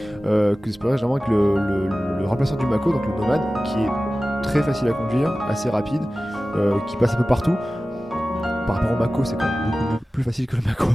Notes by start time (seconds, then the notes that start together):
Already playing: G#2 D#3 G#3 D#4 C5
0.81 D#5 D#6
1.20 C#2 C#5 G#5 C#6
1.40 C#3
1.56 G#3 F5 F6
1.75 F4
1.91 G#2 D#5 D#6
2.10 C#3
2.27 G#3
2.44 F4
2.59 C#2 C#5 A#5 C#6
2.77 C#3
2.91 A#3 C5 C6
3.08 F#4
3.22 A#2 A#4 F#5 A#5
3.41 C#3
3.55 A#3 D#5 D#6
3.73 F#4
3.83 C#2
3.87 C#5 G#5 C#6
4.06 C#3
4.22 C#4 F5 F6
4.40 F4
4.55 A#1 D#5 D#6
4.75 C#3
4.90 C#4 C#5 C#6
5.09 F#4
5.26 G#2 D#6
5.35 C#6
5.40 D#5 G#5 D#6
5.45 G#3
5.64 C#4
5.81 D#4
6.00 G#2
6.16 G#3 F5 F6
6.34 C4 C#5 C#6
6.53 G#4 D#5 D#6
6.71 A#2 C#5 A#5 C#6
6.92 G#3
7.08 A#3 F5 F6
7.27 F4
7.41 F3 D#5 D#6
7.61 G#3
7.78 A#3
7.95 F4
8.11 D#2 C#5 A#5 C#6
8.30 F#3
8.43 A#3 F5 F6
8.62 C#4
8.77 A#2 D#5 A#5 D#6
8.94 F#3
9.11 A#3
9.26 C#4
9.40 D#2 G5 D#6 G6
9.59 D#3
9.73 A#3 A#4 A#5
9.92 C#4